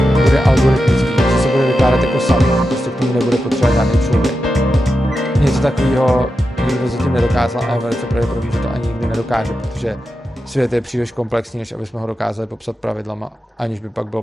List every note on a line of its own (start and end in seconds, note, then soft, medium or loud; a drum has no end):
0.00 0.19 C2 medium
0.00 3.59 C3 medium
0.00 1.16 D#3 medium
0.00 0.56 A#3 medium
0.00 3.59 A#3 medium
0.00 3.59 C4 medium
0.00 1.18 D4 medium
0.00 0.57 D#4 medium
0.00 0.57 G4 medium
0.00 0.18 A4 loud
0.00 1.19 C5 medium
0.15 0.28 D#4 medium
0.15 0.28 A#4 medium
0.15 0.60 A#4 loud
0.15 0.28 C5 medium
0.15 0.29 D5 medium
0.15 closed hi-hat soft
0.26 kick loud
0.26 closed hi-hat medium
0.26 tambourine medium
0.45 0.54 G1 medium
0.45 kick medium
0.45 closed hi-hat medium
0.56 0.72 C2 loud
0.56 1.11 A#3 medium
0.56 1.11 D#4 medium
0.56 1.11 G4 medium
0.56 0.79 G4 loud
0.56 1.11 D5 medium
0.56 1.11 D#5 medium
0.56 snare loud
0.56 closed hi-hat medium
0.56 tambourine loud
0.76 1.18 A#4 loud
0.76 closed hi-hat medium
0.88 1.02 B1 medium
0.88 kick loud
0.88 open hi-hat medium
0.88 tambourine medium
1.07 closed hi-hat soft
1.18 1.40 A#1 loud
1.18 3.60 G3 medium
1.18 1.40 A#3 loud
1.18 1.40 D4 loud
1.18 1.40 F4 loud
1.18 1.40 G4 loud
1.18 1.41 G4 loud
1.18 1.40 A#4 loud
1.18 1.40 C5 loud
1.18 1.41 C5 loud
1.18 3.29 C5 loud
1.18 1.40 D5 loud
1.18 kick loud
1.18 snare loud
1.18 crash medium
1.79 2.02 A#1 loud
1.79 2.01 A#3 loud
1.79 2.01 D4 loud
1.79 2.01 F4 loud
1.79 2.01 G4 loud
1.79 2.01 A#4 loud
1.79 2.01 C5 loud
1.79 2.02 C5 medium
1.79 2.01 D5 loud
1.79 kick loud
1.79 snare loud
2.29 2.39 A#1 loud
2.29 2.39 G4 loud
2.29 2.39 A#4 loud
2.29 2.39 C5 loud
2.29 2.39 D5 loud
2.29 kick loud
2.29 snare loud
2.40 2.63 A#1 loud
2.40 2.62 G4 loud
2.40 2.63 A#4 loud
2.40 2.63 C5 loud
2.40 2.63 D5 loud
2.40 kick loud
2.40 snare loud
2.40 crash medium
2.71 snare medium
3.02 snare medium
3.21 snare medium
3.32 snare loud
3.52 snare loud
3.62 3.85 C2 loud
3.62 8.48 C3 medium
3.62 6.05 D#3 medium
3.62 4.28 A#3 medium
3.62 13.38 A#3 medium
3.62 13.38 C4 medium
3.62 4.28 D4 medium
3.62 3.83 D#4 loud
3.62 4.28 D#4 medium
3.62 3.83 A#4 medium
3.62 3.83 C5 loud
3.62 4.28 C5 loud
3.62 3.83 D5 loud
3.62 kick loud
3.62 closed hi-hat medium
3.62 crash loud
3.62 tambourine medium
3.94 kick loud
3.94 closed hi-hat medium
4.12 4.21 A#1 loud
4.12 4.26 D#4 medium
4.12 4.26 A#4 medium
4.12 4.26 C5 medium
4.12 4.26 D5 medium
4.12 kick loud
4.12 closed hi-hat medium
4.24 snare loud
4.24 closed hi-hat medium
4.24 tambourine medium
4.43 5.07 A#3 loud
4.43 5.07 D4 medium
4.43 5.07 D#4 medium
4.43 5.07 C5 loud
4.43 muted slap bass stroke soft
4.54 4.69 C2 medium
4.54 4.75 D#4 medium
4.54 4.75 A#4 medium
4.54 4.75 C5 medium
4.54 4.75 D5 medium
4.54 closed hi-hat medium
4.54 tambourine medium
4.74 kick loud
4.74 snare medium
4.74 closed hi-hat medium
4.86 5.08 C2 medium
4.86 closed hi-hat medium
4.86 tambourine medium
5.04 5.18 D#4 medium
5.04 5.18 A#4 medium
5.04 5.18 C5 medium
5.04 5.18 D5 medium
5.16 5.70 A#3 medium
5.16 5.70 D4 medium
5.16 5.70 D#4 medium
5.16 5.70 C5 loud
5.16 closed hi-hat medium
5.16 tambourine medium
5.35 5.44 G1 medium
5.35 kick loud
5.35 closed hi-hat medium
5.47 5.61 C2 loud
5.47 snare loud
5.47 closed hi-hat medium
5.47 tambourine loud
5.77 5.92 B1 medium
5.77 6.08 A#3 medium
5.77 6.08 D4 medium
5.77 6.08 D#4 medium
5.77 6.08 C5 loud
5.77 open hi-hat medium
5.77 tambourine medium
5.97 closed hi-hat medium
6.08 6.22 A#1 loud
6.08 8.50 G3 medium
6.08 6.28 G4 loud
6.08 6.28 A#4 medium
6.08 6.28 C5 medium
6.08 6.28 D5 loud
6.08 kick loud
6.08 closed hi-hat medium
6.08 tambourine medium
6.39 kick loud
6.39 closed hi-hat medium
6.57 6.66 A#1 loud
6.57 7.06 A#3 loud
6.57 7.07 D4 medium
6.57 6.71 G4 medium
6.57 7.07 G4 medium
6.57 6.71 A#4 medium
6.57 6.71 C5 medium
6.57 7.07 C5 loud
6.57 6.71 D5 medium
6.57 closed hi-hat medium
6.69 snare loud
6.69 closed hi-hat medium
6.69 tambourine medium
6.89 muted slap bass stroke soft
6.99 7.22 F2 loud
6.99 7.20 G4 medium
6.99 7.20 A#4 medium
6.99 7.20 C5 medium
6.99 7.20 D5 medium
6.99 closed hi-hat medium
6.99 tambourine medium
7.18 7.82 A#3 medium
7.18 7.24 C4 medium
7.18 7.83 G4 medium
7.18 7.83 C5 loud
7.18 kick loud
7.18 snare medium
7.18 closed hi-hat medium
7.25 7.86 D4 medium
7.30 7.44 F2 loud
7.30 kick loud
7.30 closed hi-hat medium
7.30 tambourine medium
7.61 7.75 A#2 medium
7.61 7.81 G4 medium
7.61 7.81 A#4 medium
7.61 7.81 C5 medium
7.61 7.81 D5 medium
7.61 closed hi-hat medium
7.61 tambourine medium
7.80 closed hi-hat medium
7.91 8.45 A#3 medium
7.91 8.45 D4 medium
7.91 8.46 G4 medium
7.91 8.46 C5 loud
7.91 snare loud
7.91 closed hi-hat medium
7.91 tambourine loud
8.11 kick loud
8.22 8.37 A#1 loud
8.22 8.42 G4 medium
8.22 8.42 A#4 medium
8.22 8.42 C5 medium
8.22 8.43 D5 medium
8.22 kick medium
8.22 open hi-hat medium
8.22 tambourine medium
8.42 8.50 C#2 medium
8.42 closed hi-hat soft
8.52 8.75 C2 loud
8.52 13.38 C3 medium
8.52 10.95 D#3 medium
8.52 9.18 A#3 medium
8.52 9.18 D4 medium
8.52 8.73 D#4 loud
8.52 9.18 D#4 medium
8.52 8.73 A#4 medium
8.52 8.73 C5 loud
8.52 9.18 C5 loud
8.52 8.73 D5 loud
8.52 kick loud
8.52 closed hi-hat medium
8.52 tambourine medium
8.83 kick loud
8.83 closed hi-hat medium
9.02 9.11 A#1 loud
9.02 9.16 D#4 medium
9.02 9.16 A#4 medium
9.02 9.16 C5 medium
9.02 9.16 D5 medium
9.02 kick loud
9.02 closed hi-hat medium
9.14 snare loud
9.14 closed hi-hat medium
9.14 tambourine loud
9.33 9.96 A#3 loud
9.33 9.97 D4 medium
9.33 9.97 D#4 medium
9.33 9.97 A#4 loud
9.33 muted slap bass stroke soft
9.44 9.59 C2 loud
9.44 9.65 D#4 medium
9.44 9.65 A#4 medium
9.44 9.65 C5 medium
9.44 9.65 D5 medium
9.44 closed hi-hat medium
9.44 tambourine medium
9.64 kick loud
9.64 snare medium
9.64 closed hi-hat medium
9.75 9.98 C2 loud
9.75 closed hi-hat medium
9.75 tambourine medium
9.94 10.08 D#4 medium
9.94 10.08 A#4 medium
9.94 10.08 C5 medium
9.94 10.08 D5 medium
10.05 10.59 A#3 medium
10.05 10.60 D#4 medium
10.05 10.60 D5 medium
10.05 10.37 D#5 loud
10.05 closed hi-hat medium
10.05 tambourine medium
10.25 10.33 G1 medium
10.25 kick medium
10.25 closed hi-hat medium
10.36 10.51 C2 medium
10.36 10.54 C6 medium
10.36 10.55 D#6 medium
10.36 snare loud
10.36 closed hi-hat medium
10.36 tambourine loud
10.55 10.65 A5 medium
10.55 10.66 C6 medium
10.67 10.81 B1 medium
10.67 10.85 F5 medium
10.67 10.85 A5 medium
10.67 open hi-hat medium
10.67 tambourine medium
10.86 11.16 D#5 medium
10.86 11.15 G5 medium
10.86 closed hi-hat medium
10.97 11.12 A#1 loud
10.97 13.40 G3 medium
10.97 11.18 G4 loud
10.97 11.18 A#4 medium
10.97 11.18 C5 medium
10.97 11.18 D5 loud
10.97 kick loud
10.97 closed hi-hat medium
11.28 kick loud
11.28 closed hi-hat medium
11.47 11.56 A#1 medium
11.47 11.96 A#3 medium
11.47 11.96 D4 medium
11.47 11.61 G4 medium
11.47 11.97 G4 medium
11.47 11.61 A#4 medium
11.47 11.53 A#4 medium
11.47 11.61 C5 medium
11.47 11.61 D5 medium
11.47 kick loud
11.47 closed hi-hat medium
11.54 12.00 C5 medium
11.59 snare loud
11.59 closed hi-hat medium
11.78 muted slap bass stroke soft
11.89 12.12 F2 medium
11.89 12.10 G4 medium
11.89 12.10 A#4 medium
11.89 12.10 C5 medium
11.89 12.10 D5 medium
11.89 open hi-hat medium
12.08 12.72 A#3 medium
12.08 12.72 D4 medium
12.08 12.72 G4 medium
12.08 12.72 C5 loud
12.08 kick loud
12.08 snare medium
12.08 closed hi-hat medium
12.20 kick medium
12.20 closed hi-hat medium
12.39 12.48 A#2 loud
12.50 12.71 G4 medium
12.50 12.71 A#4 medium
12.50 12.71 C5 medium
12.50 12.71 D5 medium
12.50 closed hi-hat medium
12.70 12.78 A#2 medium
12.70 closed hi-hat medium
12.81 12.95 A#1 loud
12.81 13.35 A#3 medium
12.81 12.89 C4 medium
12.81 13.36 G4 medium
12.81 13.36 A#4 loud
12.81 13.10 C6 medium
12.81 closed hi-hat medium
12.81 high tom medium
12.88 13.38 D4 medium
13.01 13.09 C2 medium
13.11 13.40 F5 medium
13.11 mid tom loud
13.11 open hi-hat medium
13.31 13.40 A#1 medium
13.31 closed hi-hat medium
13.31 floor tom medium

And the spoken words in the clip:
bude algoritmický, že se bude vykládat jako samo, že prostě k tomu nebude potřeba žádný člověk. Něco takového nikdo zatím nedokázal a je velice pravděpodobné, že to ani nikdy nedokáže, protože svět je příliš komplexní, než aby jsme ho dokázali popsat pravidlama, aniž by pak bylo